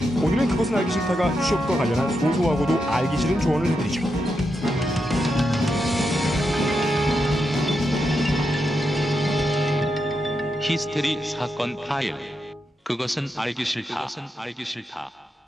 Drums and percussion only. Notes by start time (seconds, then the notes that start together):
0.00 snare, closed hi-hat, high conga, claves, shekere
0.16 snare, closed hi-hat
0.25 kick, closed hi-hat, high conga, low conga, shekere
0.38 snare, closed hi-hat, high conga, low conga, shekere
0.49 kick, closed hi-hat, claves, shekere
0.65 snare, closed hi-hat
0.74 snare, closed hi-hat, high conga, shekere
0.86 snare, claves, shekere
0.97 snare, closed hi-hat, shekere
1.13 closed hi-hat
1.22 kick, open hi-hat, high conga, low conga, shekere
1.34 closed hi-hat, claves, shekere
1.45 kick, closed hi-hat, shekere
1.60 snare, closed hi-hat
1.68 snare, closed hi-hat, high conga, claves, shekere
1.83 snare, closed hi-hat, shekere
1.94 closed hi-hat, high conga, claves, shekere
2.07 snare, closed hi-hat
2.18 snare, closed hi-hat, low conga, shekere
2.31 snare, high conga, shekere
2.42 kick, closed hi-hat, claves, shekere
2.56 kick, snare, closed hi-hat
2.68 snare, closed hi-hat, high conga, shekere
2.80 claves, shekere
2.91 closed hi-hat, shekere
3.03 snare, closed hi-hat
3.15 kick, open hi-hat, high conga, low conga, shekere
3.28 kick, closed hi-hat, claves, shekere
3.39 kick, closed hi-hat, high conga, shekere
3.53 closed hi-hat
3.64 snare, closed hi-hat, high conga, claves, shekere
3.77 snare, shekere
3.88 closed hi-hat, high conga, claves, shekere
4.03 snare
4.13 kick, closed hi-hat, high conga, low conga, shekere
4.27 snare, closed hi-hat, shekere
4.38 kick, closed hi-hat, claves, shekere
4.53 snare, closed hi-hat
4.63 snare, closed hi-hat, high conga, shekere
4.76 claves, shekere
4.86 snare, closed hi-hat, shekere
5.02 closed hi-hat
5.11 kick, snare, open hi-hat, high conga, low conga, shekere
5.25 snare, closed hi-hat, claves, shekere
5.36 kick, closed hi-hat, high conga, shekere
5.51 snare, closed hi-hat
5.60 snare, closed hi-hat, high conga, claves, shekere
5.74 snare, closed hi-hat, shekere
5.84 closed hi-hat, high conga, claves, shekere
5.99 snare, closed hi-hat
6.09 closed hi-hat, high conga, low conga, shekere
6.22 snare, low conga, shekere
6.33 kick, snare, closed hi-hat, claves, shekere
6.47 kick, snare, closed hi-hat
6.57 snare, closed hi-hat, high conga, shekere
6.70 snare, claves, shekere
6.81 closed hi-hat, shekere
6.97 snare, closed hi-hat
7.06 kick, open hi-hat, high conga, low conga, shekere
7.18 kick, closed hi-hat, claves, shekere
7.30 kick, closed hi-hat, shekere
7.45 closed hi-hat
7.53 snare, closed hi-hat, high conga, claves, shekere
7.67 snare, shekere
7.78 snare, closed hi-hat, high conga, claves, shekere
7.93 snare
8.03 kick, snare, closed hi-hat, high conga, low conga, shekere
8.16 snare, closed hi-hat, high conga, shekere
8.26 kick, crash, low conga, claves, shekere
9.26 snare
9.39 kick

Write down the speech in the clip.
오늘은 그것은 알기 싫다가 취업과 관련한 소소하고도 알기 싫은 조언을 해드리죠. 히스테리 사건 파일. 그것은 알기 싫다. 그것은 알기 싫다.